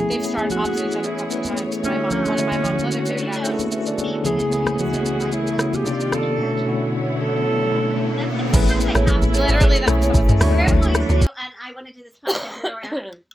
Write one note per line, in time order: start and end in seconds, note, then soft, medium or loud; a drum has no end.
0.00 1.82 E3 medium
0.00 0.18 A3 medium
0.00 5.82 A3 medium
0.00 0.18 B3 medium
0.00 0.19 C#4 medium
0.00 0.19 E4 medium
0.00 0.20 G#4 medium
0.00 0.47 G#4 loud
0.00 1.82 G#4 medium
0.00 4.21 C#5 medium
0.11 high conga medium
0.11 shaker medium
0.22 1.09 A3 medium
0.22 1.09 B3 medium
0.22 1.10 C#4 medium
0.22 1.10 E4 medium
0.22 1.11 G#4 medium
0.22 shaker medium
0.38 high conga medium
0.38 shaker soft
0.50 1.06 F#4 loud
0.50 low conga medium
0.50 shaker medium
0.65 high conga medium
0.65 shaker medium
0.77 shaker medium
0.92 shaker medium
1.04 1.58 E4 medium
1.04 shaker medium
1.18 shaker soft
1.29 1.82 A3 medium
1.29 1.84 B3 medium
1.29 1.82 C#4 medium
1.29 1.84 E4 medium
1.29 1.85 B4 medium
1.29 shaker medium
1.45 high conga medium
1.45 shaker medium
1.57 shaker medium
1.72 shaker medium
1.83 4.23 D3 medium
1.83 2.27 A3 medium
1.83 2.28 C#4 medium
1.83 2.09 C#4 loud
1.83 2.28 D4 medium
1.83 2.29 E4 medium
1.83 4.23 F#4 medium
1.83 2.29 F#4 medium
1.83 high conga medium
1.83 shaker medium
2.11 3.14 C#4 loud
2.11 low conga medium
2.11 shaker medium
2.25 high conga medium
2.25 shaker soft
2.36 3.24 D3 medium
2.36 3.23 A3 medium
2.36 3.24 C#4 medium
2.36 3.25 E4 medium
2.36 3.25 F#4 medium
2.36 shaker medium
2.52 high conga medium
2.52 shaker soft
2.64 low conga medium
2.64 shaker medium
2.79 high conga medium
2.79 shaker medium
2.91 shaker medium
3.06 shaker medium
3.18 shaker medium
3.33 shaker soft
3.44 4.09 A3 medium
3.44 4.10 C#4 medium
3.44 4.10 D4 medium
3.44 3.72 E4 medium
3.44 3.53 G#4 medium
3.44 shaker medium
3.54 3.76 A4 medium
3.59 high conga medium
3.59 shaker medium
3.72 3.86 B4 medium
3.72 3.86 E5 medium
3.72 shaker medium
3.86 3.98 A4 medium
3.86 3.98 D5 medium
3.86 shaker medium
3.98 4.13 G#4 medium
3.98 4.13 C#5 medium
3.98 high conga medium
3.98 shaker medium
4.14 4.26 E4 medium
4.14 4.39 A4 medium
4.24 5.84 C#2 medium
4.24 4.46 C#3 medium
4.24 5.84 E3 medium
4.24 4.47 A3 medium
4.24 4.47 B3 medium
4.24 5.84 C#4 medium
4.24 4.48 C#4 medium
4.24 4.48 E4 medium
4.24 5.84 G#4 medium
4.24 4.81 G#4 loud
4.24 4.48 G#4 medium
4.24 low conga medium
4.24 shaker medium
4.40 high conga medium
4.40 shaker medium
4.51 5.38 C#3 medium
4.51 5.38 A3 medium
4.51 5.38 B3 medium
4.51 5.39 C#4 medium
4.51 5.39 E4 medium
4.51 5.39 G#4 medium
4.51 shaker medium
4.66 cross-stick medium
4.66 high conga medium
4.66 shaker soft
4.79 5.35 F#4 medium
4.79 low conga medium
4.79 shaker medium
4.93 high conga medium
4.93 shaker medium
5.06 shaker medium
5.20 shaker medium
5.32 5.76 E4 medium
5.32 shaker medium
5.47 shaker soft
5.58 5.85 C#3 medium
5.58 5.86 A3 medium
5.58 5.86 B3 medium
5.58 5.86 C#4 medium
5.58 5.87 E4 medium
5.58 5.87 F#4 medium
5.58 cross-stick medium
5.58 shaker medium
5.73 6.15 G4 medium
5.73 high conga medium
5.73 shaker medium
5.85 6.29 C3 medium
5.85 6.39 D#3 medium
5.85 6.29 A#3 medium
5.85 6.39 A#3 medium
5.85 6.39 C4 medium
5.85 6.30 D4 medium
5.85 6.30 D#4 medium
5.85 6.39 F4 medium
5.85 6.31 F4 medium
5.85 6.31 G4 medium
5.85 6.39 D5 medium
5.85 shaker medium
6.00 shaker medium
6.12 6.94 A4 loud
6.12 cross-stick medium
6.12 high conga medium
6.12 shaker medium
6.38 6.61 B2 medium
6.38 8.52 D3 medium
6.38 6.61 A3 medium
6.38 8.51 A3 medium
6.38 8.51 B3 medium
6.38 6.61 C#4 medium
6.38 6.62 D4 medium
6.38 8.52 E4 medium
6.38 6.62 E4 medium
6.38 6.63 F#4 medium
6.38 8.52 C#5 medium
6.38 riser medium
6.65 7.52 B2 medium
6.65 7.52 A3 medium
6.65 7.53 C#4 medium
6.65 7.53 D4 medium
6.65 7.53 E4 medium
6.65 7.54 F#4 medium
7.21 8.23 A4 loud
7.72 8.38 B2 medium
7.72 8.38 A3 medium
7.72 8.39 C#4 medium
7.72 8.39 D4 medium
7.72 8.39 E4 medium
7.72 8.40 A4 medium
8.52 8.90 A1 loud
8.52 11.27 E3 medium
8.52 9.39 A3 medium
8.52 11.27 A3 medium
8.52 9.40 C#4 medium
8.52 10.39 E4 medium
8.52 9.40 E4 medium
8.52 9.41 G#4 medium
8.52 9.41 B4 loud
8.52 kick loud
8.52 crash loud
8.52 low conga medium
8.52 shaker medium
8.68 high conga medium
8.68 shaker medium
8.80 shaker medium
8.95 9.18 A1 loud
8.95 9.31 G#4 medium
8.95 9.31 A4 medium
8.95 9.31 C#5 medium
8.95 cross-stick loud
8.95 high conga medium
8.95 shaker soft
9.07 kick medium
9.07 low conga medium
9.07 shaker medium
9.22 9.45 A1 medium
9.22 high conga medium
9.22 shaker medium
9.34 9.59 G#4 medium
9.34 9.59 A4 medium
9.34 9.59 C#5 medium
9.34 shaker medium
9.49 9.72 G#1 medium
9.49 shaker medium
9.60 9.72 G#4 loud
9.60 9.73 A4 medium
9.60 9.73 C#5 loud
9.60 kick loud
9.60 shaker medium
9.76 shaker soft
9.86 10.11 B1 medium
9.86 10.39 A3 medium
9.86 10.41 C#4 medium
9.86 10.40 E4 medium
9.86 10.42 G#4 medium
9.86 10.42 C#5 loud
9.86 cross-stick loud
9.86 shaker medium
10.02 10.12 G#4 medium
10.02 10.12 A4 medium
10.02 10.12 C#5 medium
10.02 high conga medium
10.02 shaker medium
10.14 10.37 A1 loud
10.14 kick loud
10.14 shaker medium
10.29 mid tom loud
10.29 shaker medium
10.40 10.64 D2 loud
10.40 11.27 F#3 medium
10.40 11.27 A3 loud
10.40 11.27 D4 medium
10.40 10.53 D4 medium
10.40 11.27 D4 medium
10.40 11.27 E4 loud
10.40 10.53 F#4 medium
10.40 11.27 F#4 medium
10.40 10.53 C#5 medium
10.40 11.27 C#5 loud
10.40 cross-stick loud
10.40 open hi-hat medium
10.40 high conga medium
10.40 shaker medium
10.68 11.04 D2 loud
10.68 kick loud
10.68 low conga medium
10.68 shaker medium
10.82 high conga medium
10.82 shaker medium
10.95 cross-stick loud
10.95 shaker medium
11.09 11.27 D2 medium
11.09 11.27 D4 medium
11.09 11.27 F#4 medium
11.09 11.27 C#5 medium
11.09 high conga medium
11.09 shaker soft
11.21 kick loud
11.21 low conga medium
11.21 shaker medium